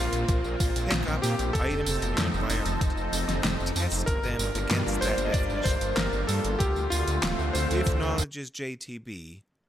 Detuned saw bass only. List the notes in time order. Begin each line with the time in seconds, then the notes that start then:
0.13 A#1
0.29 A#1
0.44 A#1
0.60 A#1
0.76 A#1
0.92 A#1
1.08 A#1
1.23 A#2
1.39 A#1
1.55 F1
1.71 F1
1.86 F1
2.02 F1
2.18 F2
2.34 F1
2.49 F1
2.65 F1
2.81 F1
2.97 F1
3.13 F1
3.28 F1
3.44 F1
3.60 F1
3.76 F2
3.92 F1
4.08 G1
4.23 G1
4.39 G1
4.55 G1
4.71 G2
4.87 G1
5.02 G1
5.18 G1
5.34 G1
5.50 G1
5.65 G1
5.81 G1
5.97 G1
6.13 G1
6.29 G2
6.44 G1
6.60 D2
6.76 D2
6.92 D2
7.08 D2
7.23 D1
7.39 D2
7.55 D2
7.71 D2
7.87 D2
8.02 D2
8.18 D2